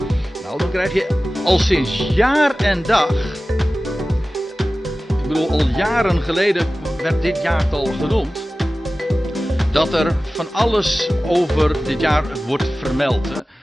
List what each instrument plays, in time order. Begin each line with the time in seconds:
Already playing: string machine B4 B5
0.00 synth stab A3 D4 F#4 G4 A4, cabasa
0.10 analog synth bass G1, synth arpeggio sound B4, kick, closed hi-hat, ride, cabasa
0.24 snare, closed hi-hat, cabasa
0.35 synth arpeggio sound G4, open hi-hat, ride, cabasa
0.50 closed hi-hat, cabasa
0.59 synth stab A3 D4 F#4 G4 B4, synth arpeggio sound F#4, kick, snare, clap, closed hi-hat, ride, cabasa
0.75 closed hi-hat, cabasa
0.85 analog synth bass D1, synth arpeggio sound B4, open hi-hat, ride, low conga, cabasa
0.99 marimba B4, snare, closed hi-hat, cabasa
1.09 synth stab A3 D4 F#4 G4 B4, synth arpeggio sound G4, kick, closed hi-hat, ride, cabasa
1.24 synth arpeggio sound F#4, ride, high conga, low conga, cabasa
1.35 synth stab A3 D4 F#4 G4 B4, snare, open hi-hat, cabasa
1.49 analog synth bass D2, synth arpeggio sound B4, cabasa
1.60 kick, snare, clap, closed hi-hat, ride, cabasa
1.74 analog synth bass D1, synth stab A3 D4 F#4 G4 B4, synth arpeggio sound G4, clap, closed hi-hat, cabasa
1.85 open hi-hat, ride, high conga, cabasa
1.99 synth stab A3 D4 F#4 G4 B4, synth arpeggio sound F#4, closed hi-hat, ride, low conga, cabasa
2.10 analog synth bass G1, synth arpeggio sound B4, kick, closed hi-hat, ride, cabasa
2.25 snare, closed hi-hat, cabasa
2.35 synth arpeggio sound G4, open hi-hat, ride, cabasa
2.50 closed hi-hat, cabasa
2.60 synth stab A3 D4 F#4 G4 B4, synth arpeggio sound F#4, kick, snare, clap, closed hi-hat, ride, cabasa
2.75 closed hi-hat, ride, cabasa
2.85 analog synth bass D1, synth arpeggio sound B4, open hi-hat, ride, low conga, cabasa
2.99 marimba B4, cross-stick, snare, closed hi-hat, cabasa
3.09 synth stab A3 D4 F#4 G4 A4, synth arpeggio sound G4, kick, closed hi-hat, ride, cabasa
3.24 synth arpeggio sound F#4, snare, high conga, low conga, cabasa
3.35 open hi-hat, ride, cabasa
3.49 analog synth bass D2, marimba A4, synth arpeggio sound B4, cabasa
3.60 kick, snare, clap, closed hi-hat, ride, cabasa
3.74 analog synth bass D1, synth arpeggio sound G4, closed hi-hat, ride, cabasa
3.85 synth stab A3 D4 F#4 G4 B4, open hi-hat, ride, high conga, cabasa
3.98 synth stab A3 D4 F#4 G4 A4, synth arpeggio sound F#4, closed hi-hat, ride, low conga, cabasa
4.10 analog synth bass G1, synth arpeggio sound B4, kick, closed hi-hat, ride, cabasa
4.24 snare, closed hi-hat, cabasa
4.35 synth arpeggio sound G4, open hi-hat, ride, cabasa
4.49 closed hi-hat, cabasa
4.59 synth stab A3 D4 F#4 G4 B4, synth arpeggio sound F#4, marimba G4, kick, snare, clap, closed hi-hat, ride, cabasa
4.74 closed hi-hat, cabasa
4.85 analog synth bass D1, synth arpeggio sound B4, open hi-hat, ride, low conga, cabasa
4.99 snare, closed hi-hat, cabasa
5.10 synth stab A3 D4 F#4 G4 B4, synth arpeggio sound G4, kick, closed hi-hat, ride, cabasa
5.24 synth arpeggio sound F#4, ride, high conga, low conga, cabasa
5.34 synth stab A3 D4 F#4 G4 A4, synth arpeggio sound F#5, snare, open hi-hat, cabasa
5.49 analog synth bass D2, synth stab A3 D4 F#4 G4 E5, synth arpeggio sound G5, cabasa
5.60 kick, snare, clap, closed hi-hat, ride, cabasa
5.74 analog synth bass D1, synth stab A3 D4 F#4 G4 E5, synth arpeggio sound G5, clap, closed hi-hat, high conga, cabasa
5.85 marimba A4, open hi-hat, ride, high conga, cabasa
5.99 synth arpeggio sound F#5, closed hi-hat, ride, low conga, cabasa
6.10 analog synth bass G1, string machine G4 G5, synth arpeggio sound C5, kick, closed hi-hat, ride, cabasa
6.24 snare, closed hi-hat, cabasa
6.35 synth arpeggio sound G4, open hi-hat, ride, cabasa
6.49 closed hi-hat, cabasa
6.59 synth stab G3 C4 E4 G4 C5, synth arpeggio sound E4, kick, snare, clap, closed hi-hat, ride, cabasa
6.74 closed hi-hat, ride, cabasa
6.85 analog synth bass G1, synth arpeggio sound C5, open hi-hat, ride, low conga, cabasa
6.99 marimba B4, cross-stick, snare, closed hi-hat, cabasa
7.09 synth stab G3 C4 E4 G4 A4, synth arpeggio sound G4, kick, closed hi-hat, ride, cabasa
7.24 synth arpeggio sound E4, marimba D5, snare, high conga, low conga, cabasa
7.35 marimba D5, open hi-hat, ride, cabasa
7.50 analog synth bass D2, synth arpeggio sound C5, cabasa
7.60 kick, snare, clap, closed hi-hat, ride, cabasa
7.74 analog synth bass D1, synth arpeggio sound G4, closed hi-hat, ride, cabasa
7.85 synth stab G3 C4 E4 G4 C5, open hi-hat, ride, high conga, cabasa
7.98 synth stab G3 C4 E4 G4 A4, synth arpeggio sound E4, closed hi-hat, ride, low conga, cabasa
8.10 analog synth bass G1, synth arpeggio sound C5, kick, closed hi-hat, ride, cabasa
8.24 snare, closed hi-hat, cabasa
8.35 synth arpeggio sound G4, open hi-hat, ride, cabasa
8.49 closed hi-hat, cabasa
8.60 synth stab G3 C4 E4 G4 C5, synth arpeggio sound E4, kick, snare, clap, closed hi-hat, ride, cabasa
8.74 closed hi-hat, cabasa
8.85 analog synth bass G1, synth arpeggio sound C5, open hi-hat, ride, low conga, cabasa
8.99 marimba B4, snare, closed hi-hat, cabasa
9.10 synth stab G3 C4 E4 G4 C5, synth arpeggio sound G4, kick, closed hi-hat, ride, cabasa
9.24 synth arpeggio sound E4, ride, high conga, low conga, cabasa
9.35 synth stab G3 C4 E4 G4 C5, snare, open hi-hat, cabasa
9.50 analog synth bass D2, synth arpeggio sound C5, cabasa
9.60 kick, snare, clap, closed hi-hat, ride, cabasa
9.74 analog synth bass D1, synth stab G3 C4 E4 G4 C5, synth arpeggio sound G4, clap, closed hi-hat, cabasa
9.85 open hi-hat, ride, high conga, cabasa
9.99 synth stab G3 C4 E4 G4 C5, synth arpeggio sound E4, closed hi-hat, ride, low conga, cabasa
10.10 analog synth bass G1, synth arpeggio sound C5, kick, closed hi-hat, ride, cabasa
10.24 snare, closed hi-hat, cabasa
10.35 synth arpeggio sound G4, open hi-hat, ride, cabasa
10.50 closed hi-hat, cabasa
10.60 synth stab G3 C4 E4 G4 C5, synth arpeggio sound E4, kick, snare, clap, closed hi-hat, ride, cabasa
10.74 closed hi-hat, ride, cabasa
10.85 analog synth bass G1, synth arpeggio sound C5, open hi-hat, ride, low conga, cabasa
10.99 marimba B4, cross-stick, snare, closed hi-hat, cabasa
11.09 synth stab G3 C4 E4 G4 A4, synth arpeggio sound G4, kick, closed hi-hat, ride, cabasa
11.24 synth arpeggio sound E4, snare, high conga, low conga, cabasa
11.35 snare, open hi-hat, ride, cabasa
11.49 analog synth bass D2, marimba A4, synth arpeggio sound C5, snare, ride, cabasa
11.60 kick, snare, clap, closed hi-hat, ride, cabasa
11.75 analog synth bass D1, synth arpeggio sound G4, snare, closed hi-hat, ride, cabasa
11.85 synth stab G3 C4 E4 G4 C5, open hi-hat, ride, high conga, cabasa
11.98 synth stab G3 C4 E4 G4 A4, synth arpeggio sound E4, closed hi-hat, ride, low conga, cabasa
12.10 analog synth bass G1, synth arpeggio sound C5, kick, closed hi-hat, ride, cabasa
12.24 snare, closed hi-hat, high conga, cabasa
12.35 synth arpeggio sound G4, open hi-hat, ride, cabasa
12.50 closed hi-hat, cabasa
12.60 synth stab G3 C4 E4 G4 C5, synth arpeggio sound E4, marimba G4, kick, snare, clap, closed hi-hat, ride, cabasa
12.75 closed hi-hat, cabasa
12.85 analog synth bass G1, synth arpeggio sound C5, snare, open hi-hat, ride, low conga, cabasa
13.00 closed hi-hat, cabasa
13.10 synth stab G3 C4 E4 G4 C5, synth arpeggio sound G4, kick, closed hi-hat, ride, cabasa
13.24 synth arpeggio sound E4, cross-stick, snare, closed hi-hat, ride, high conga, low conga, cabasa
13.35 synth stab G3 C4 E4 G4 A4, cross-stick, open hi-hat, cabasa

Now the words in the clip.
Nou, dan krijg je al sinds jaar en dag ik bedoel, al jaren geleden werd dit jaartal genoemd. Dat er van alles over dit jaar wordt vermeld. Hè.